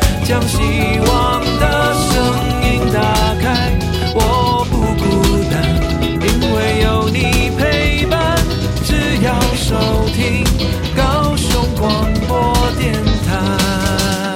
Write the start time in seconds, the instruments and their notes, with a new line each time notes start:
0.01 fingered electric bass F#2, steel pan C#5 G#5, kick, closed hi-hat, long guiro
0.09 steel pan G#5
0.16 steel pan G#5
0.21 steel pan C#4 F#4 A4 G#5, cross-stick, closed hi-hat
0.31 steel pan C#4 F#4 B4 G#5, closed hi-hat
0.38 steel pan G#5, kick, short guiro
0.42 steel pan G#5, closed hi-hat
0.53 fingered electric bass F#2, steel pan G#5
0.61 fingered electric bass F#2, steel pan C#4 F#4 A4 G#5, closed hi-hat, short guiro
0.69 steel pan G#5, closed hi-hat
0.79 steel pan A4 F#5, kick, closed hi-hat, long guiro
1.00 steel pan C#4 F#4 G#4 A4 E5, cross-stick, closed hi-hat, short guiro
1.08 steel pan C#4 F#4 E5
1.12 steel pan A4 E5, closed hi-hat
1.22 steel pan E5, kick, closed hi-hat
1.31 steel pan E5
1.39 steel pan E5, cross-stick, closed hi-hat, short guiro
1.46 steel pan E5
1.52 closed hi-hat
1.61 fingered electric bass B1, steel pan B4 F#5, kick, closed hi-hat, long guiro
1.81 steel pan B3 D#4 F#4 A4 F#5, cross-stick, closed hi-hat
1.88 steel pan B3 F#5, closed hi-hat
1.93 steel pan D#4 F#4 F#5
2.02 steel pan F#5, kick, closed hi-hat, short guiro
2.10 fingered electric bass B1, steel pan F#5
2.18 steel pan B3 D#4 F#5
2.22 fingered electric bass B1, steel pan A4 F#5, closed hi-hat, short guiro
2.32 steel pan F#5, closed hi-hat
2.40 steel pan F#5, kick, closed hi-hat, long guiro
2.48 steel pan F#5
2.56 steel pan F#5
2.61 fingered electric bass A2, steel pan B3 D#4 A4 F#5, cross-stick, closed hi-hat, short guiro
2.71 steel pan B3 D#4 F#4, closed hi-hat
2.81 fingered electric bass G#2, steel pan F#4 D#5, kick, cross-stick, closed hi-hat
3.00 fingered electric bass F#2, steel pan A4 F#5, snare, short guiro
3.12 floor tom
3.21 fingered electric bass E2, steel pan B4 G#5, kick, closed hi-hat, long guiro
3.29 steel pan G#5
3.36 steel pan G#5
3.41 steel pan B3 E4 G#4 G#5, cross-stick, closed hi-hat
3.50 steel pan B3 E4 F#4 G#5, closed hi-hat
3.58 steel pan G#5, kick, closed hi-hat
3.62 steel pan G#5, short guiro
3.73 fingered electric bass E2, steel pan G#5
3.80 fingered electric bass E2, steel pan B3 E4 G#4 G#5, closed hi-hat, short guiro
3.89 steel pan G#5, closed hi-hat
4.02 steel pan B4 F#5, kick, closed hi-hat, long guiro
4.20 steel pan B3 E4 G#4 E5, cross-stick, closed hi-hat, short guiro
4.31 steel pan B3 E4 G#4, closed hi-hat
4.42 kick, closed hi-hat
4.62 cross-stick, closed hi-hat, short guiro
4.73 closed hi-hat
4.82 fingered electric bass C#2, steel pan G#4 E5, kick, closed hi-hat, long guiro
5.02 steel pan C#4 E4 G#4 E5, cross-stick, closed hi-hat
5.11 steel pan C#4 E4 G#4 E5, closed hi-hat
5.19 steel pan E5, kick, closed hi-hat
5.23 steel pan E5, short guiro
5.33 fingered electric bass C#2, steel pan E5
5.39 fingered electric bass C#2, steel pan C#4 E4 E5, closed hi-hat, short guiro
5.43 steel pan F#4 E5
5.52 steel pan E5, closed hi-hat
5.62 steel pan E5, kick, closed hi-hat, long guiro
5.69 steel pan E5
5.77 steel pan C#4 E5
5.81 steel pan E4 G#4 E5, cross-stick, closed hi-hat, short guiro
5.90 steel pan C#4 E4 G#4, closed hi-hat
6.02 steel pan G#4 E5, kick, cross-stick, closed hi-hat
6.21 steel pan B4 G#5, cross-stick, closed hi-hat, short guiro
6.32 closed hi-hat
6.41 fingered electric bass F#2, steel pan C#5 A5, kick, closed hi-hat, long guiro
6.61 steel pan C#4 F#4 A4 F#5, cross-stick, closed hi-hat
6.70 steel pan C#4 F#4 A4, closed hi-hat
6.81 kick, closed hi-hat, short guiro
6.92 fingered electric bass F#2
7.00 fingered electric bass F#2, steel pan C#4 F#4 A4, closed hi-hat, short guiro
7.11 closed hi-hat
7.20 steel pan A4 F#5, kick, closed hi-hat, long guiro
7.40 steel pan C#4 F#4 A4, cross-stick, closed hi-hat, short guiro
7.51 steel pan C#4 F#4 A4, closed hi-hat
7.61 steel pan A4 E5, kick, closed hi-hat
7.81 cross-stick, closed hi-hat, short guiro
7.91 closed hi-hat
8.01 fingered electric bass B1, steel pan F#4 D#5, kick, closed hi-hat, long guiro
8.09 steel pan D#5
8.17 steel pan D#4 D#5, cross-stick, closed hi-hat
8.21 steel pan F#4 B4 D#5
8.31 steel pan D#4 F#4 B4 D#5, closed hi-hat
8.39 steel pan D#5, kick, closed hi-hat, short guiro
8.46 steel pan D#5
8.52 fingered electric bass B1, steel pan D#5
8.60 fingered electric bass B1, steel pan D#4 F#4 B4 D#5, closed hi-hat, short guiro
8.68 steel pan D#5, closed hi-hat
8.76 steel pan D#5
8.81 steel pan D#5, kick, closed hi-hat, long guiro
8.92 steel pan D#5
8.99 steel pan D#4 F#4 B4 D#5, cross-stick, closed hi-hat, short guiro
9.06 steel pan D#5
9.10 steel pan D#4 F#4 B4, closed hi-hat
9.21 fingered electric bass C#2, kick, snare
9.32 snare
9.42 fingered electric bass B1, snare, short guiro
9.52 snare
9.61 fingered electric bass B1, kick, closed hi-hat, long guiro
9.72 steel pan D#4 F#4 B4
9.82 cross-stick, closed hi-hat, short guiro
9.91 fingered electric bass G#1, steel pan D#4 F#4 B4, closed hi-hat
10.02 kick, closed hi-hat, short guiro
10.13 fingered electric bass F#2
10.22 steel pan D#4 F#4 B4, cross-stick, closed hi-hat
10.33 closed hi-hat
10.42 kick, closed hi-hat, long guiro
10.61 fingered electric bass F#2, steel pan D#4 F#4 B4, cross-stick, closed hi-hat
10.72 steel pan D#4 F#4 B4, closed hi-hat
10.82 fingered electric bass D#2, kick, snare, short guiro
10.93 high tom
11.01 steel pan D#4 F#4 B4, mid tom, short guiro
11.12 floor tom
11.22 fingered electric bass E2, kick, closed hi-hat, long guiro
11.32 cross-stick
11.42 steel pan E4 G#4 B4, closed hi-hat
11.52 fingered electric bass E2, closed hi-hat
11.62 steel pan B4, kick, closed hi-hat, short guiro
11.81 steel pan E4 G#4 B4 D#5, closed hi-hat
11.93 fingered electric bass E2, closed hi-hat
12.02 steel pan E5, kick, cross-stick, closed hi-hat, long guiro
12.21 fingered electric bass E2, steel pan E4 G#4 B4, cross-stick, closed hi-hat, short guiro
12.31 steel pan E4 G#4 C#5 E5, closed hi-hat
12.42 kick, closed hi-hat, short guiro
12.54 fingered electric bass A1
12.61 steel pan E4 G#4 B4 D#5, cross-stick, closed hi-hat, short guiro
12.71 steel pan D#5, closed hi-hat
12.77 steel pan D#5
12.82 fingered electric bass G#1, steel pan D#5, kick, closed hi-hat, long guiro
12.92 steel pan D#5, cross-stick
12.99 steel pan D#4 G#4 C5 D#5, closed hi-hat
13.07 steel pan D#5
13.13 fingered electric bass G#1, closed hi-hat
13.22 kick, closed hi-hat, short guiro
13.42 steel pan D#4 G#4 C5, closed hi-hat
13.53 fingered electric bass G#1, closed hi-hat
13.62 kick, cross-stick, closed hi-hat, long guiro
13.82 fingered electric bass G#1, steel pan D#4 G#4 D#5, cross-stick, closed hi-hat, short guiro
13.93 steel pan D#4 G#4 C5, closed hi-hat
14.02 kick, closed hi-hat, short guiro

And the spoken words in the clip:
将希望的声音打开，我不孤单，因为有你陪伴，只要收听高雄广播电台。